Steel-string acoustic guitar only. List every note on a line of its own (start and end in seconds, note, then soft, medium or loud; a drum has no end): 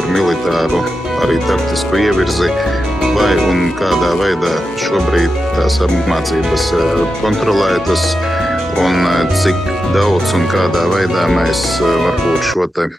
0.00 0.13 B2 medium
0.00 0.15 E3 medium
0.00 0.15 G#3 medium
0.00 0.15 B3 medium
0.00 0.15 E4 medium
0.15 0.32 B2 medium
0.15 0.33 F#3 medium
0.15 0.33 B3 medium
0.15 0.32 D#4 medium
0.15 0.31 F#4 medium
0.32 0.50 B3 soft
0.32 0.50 D#4 soft
0.32 0.50 F#4 soft
0.50 0.68 B2 medium
0.50 0.68 F#3 medium
0.50 0.69 B3 medium
0.50 0.68 D#4 medium
0.50 0.66 F#4 medium
0.68 0.86 B3 soft
0.68 0.86 D#4 soft
0.68 0.86 F#4 soft
0.86 muted steel-string acoustic guitar stroke medium
1.04 1.22 B3 soft
1.04 1.22 D#4 soft
1.04 1.22 F#4 soft
1.22 1.57 B2 medium
1.22 1.58 F#3 medium
1.22 1.58 B3 medium
1.22 1.58 D#4 medium
1.22 1.59 F#4 medium
1.58 1.76 C#3 medium
1.58 1.76 E3 medium
1.58 1.76 G#3 medium
1.58 1.76 C#4 medium
1.58 1.74 E4 medium
1.76 1.94 G#3 soft
1.76 1.94 C#4 soft
1.76 1.93 E4 medium
1.94 2.11 C#3 medium
1.94 2.12 E3 medium
1.94 2.12 G#3 medium
1.94 2.11 C#4 medium
1.94 2.10 E4 medium
2.11 2.29 G#3 soft
2.11 2.29 C#4 soft
2.11 2.29 E4 soft
2.29 muted steel-string acoustic guitar stroke medium
2.47 2.65 G#3 soft
2.47 2.65 C#4 soft
2.47 2.65 E4 soft
2.65 3.01 C#3 medium
2.65 3.00 E3 medium
2.65 3.01 G#3 medium
2.65 3.01 C#4 medium
2.65 3.02 E4 medium
3.01 3.13 F#3 loud
3.01 3.13 B3 medium
3.01 3.13 D#4 medium
3.19 3.31 F#3 medium
3.19 3.31 B3 medium
3.19 3.31 D#4 medium
3.37 3.49 F#3 medium
3.37 3.49 B3 medium
3.37 3.49 D#4 medium
3.91 4.03 F#3 medium
3.91 4.03 B3 medium
3.91 4.03 D#4 medium
4.44 4.62 C#3 medium
4.44 4.63 F#3 medium
4.44 4.63 A3 medium
4.44 4.63 C#4 medium
4.44 4.62 G#4 medium
4.63 4.80 A3 soft
4.63 4.81 C#4 soft
4.63 4.80 G#4 medium
4.80 4.98 C#3 medium
4.80 4.99 F#3 medium
4.80 4.99 A3 medium
4.80 4.98 C#4 medium
4.80 4.97 G#4 medium
4.99 5.16 A3 soft
4.99 5.16 C#4 soft
4.99 5.16 G#4 soft
5.16 muted steel-string acoustic guitar stroke medium
5.34 5.52 A3 soft
5.34 5.52 C#4 soft
5.34 5.52 G#4 soft
5.52 5.87 C#3 medium
5.52 5.88 F#3 medium
5.52 5.89 A3 medium
5.52 5.89 C#4 medium
5.52 5.89 G#4 medium
5.88 6.06 C#3 medium
5.88 6.06 E3 medium
5.88 6.07 G#3 medium
5.88 6.06 B3 medium
5.88 6.05 E4 medium
6.06 6.24 G#3 soft
6.06 6.25 B3 soft
6.06 6.24 E4 soft
6.24 6.42 C#3 medium
6.24 6.42 E3 medium
6.24 6.43 G#3 medium
6.24 6.42 B3 medium
6.24 6.41 E4 medium
6.42 6.60 G#3 soft
6.42 6.60 B3 soft
6.42 6.60 E4 soft
6.61 muted steel-string acoustic guitar stroke medium
6.78 6.96 G#3 soft
6.78 6.96 B3 soft
6.78 6.96 E4 soft
6.96 7.31 C#3 medium
6.96 7.31 E3 medium
6.96 7.32 G#3 medium
6.96 7.31 B3 medium
6.96 7.33 E4 medium
7.32 7.49 E3 medium
7.32 7.50 B3 medium
7.32 7.49 C#4 medium
7.32 7.48 E4 medium
7.49 7.68 B3 soft
7.49 7.68 C#4 soft
7.49 7.67 E4 medium
7.68 7.86 E3 medium
7.68 7.86 B3 medium
7.68 7.86 C#4 medium
7.68 7.85 E4 medium
7.86 8.03 B3 soft
7.86 8.03 C#4 soft
7.86 8.04 E4 soft
8.04 muted steel-string acoustic guitar stroke medium
8.21 8.39 B3 soft
8.21 8.39 C#4 soft
8.21 8.39 E4 soft
8.39 8.75 E3 medium
8.39 8.75 B3 medium
8.39 8.75 C#4 medium
8.39 8.76 E4 medium
8.75 8.93 B2 medium
8.75 8.93 D#3 medium
8.75 8.94 C#4 medium
8.75 8.92 F#4 medium
8.94 9.10 D#3 soft
8.94 9.11 C#4 soft
8.94 9.11 F#4 medium
9.11 9.29 B2 medium
9.11 9.29 D#3 medium
9.11 9.30 C#4 medium
9.11 9.28 F#4 medium
9.30 9.47 D#3 soft
9.30 9.47 C#4 soft
9.30 9.47 F#4 soft
9.48 muted steel-string acoustic guitar stroke medium
9.66 9.82 D#3 soft
9.66 9.83 C#4 soft
9.66 9.83 F#4 soft
9.83 10.19 B2 medium
9.83 10.19 D#3 medium
9.83 10.19 C#4 medium
9.83 10.20 F#4 medium
10.20 10.37 C#3 medium
10.20 10.37 F#3 medium
10.20 10.38 A3 medium
10.20 10.37 C#4 medium
10.20 10.36 F#4 medium
10.37 10.55 A3 soft
10.37 10.56 C#4 soft
10.37 10.55 F#4 medium
10.55 10.73 C#3 medium
10.55 10.73 F#3 medium
10.55 10.73 A3 medium
10.55 10.73 C#4 medium
10.55 10.72 F#4 medium
10.73 10.90 A3 soft
10.73 10.91 C#4 soft
10.73 10.91 F#4 soft
10.91 muted steel-string acoustic guitar stroke medium
11.08 11.26 A3 soft
11.08 11.27 C#4 soft
11.08 11.26 F#4 soft
11.26 11.62 C#3 medium
11.26 11.63 F#3 medium
11.26 11.63 A3 medium
11.26 11.63 C#4 medium
11.26 11.63 F#4 medium
11.62 11.80 B2 medium
11.62 11.81 E3 medium
11.62 11.81 B3 medium
11.62 11.80 E4 medium
11.62 11.80 F#4 medium
11.81 11.99 B3 soft
11.81 11.99 E4 soft
11.81 11.99 F#4 soft
11.99 12.17 B2 medium
11.99 12.17 E3 medium
11.99 12.17 B3 medium
11.99 12.17 E4 medium
11.99 12.15 F#4 medium
12.17 12.34 B3 soft
12.17 12.34 E4 soft
12.17 12.35 F#4 medium
12.35 muted steel-string acoustic guitar stroke medium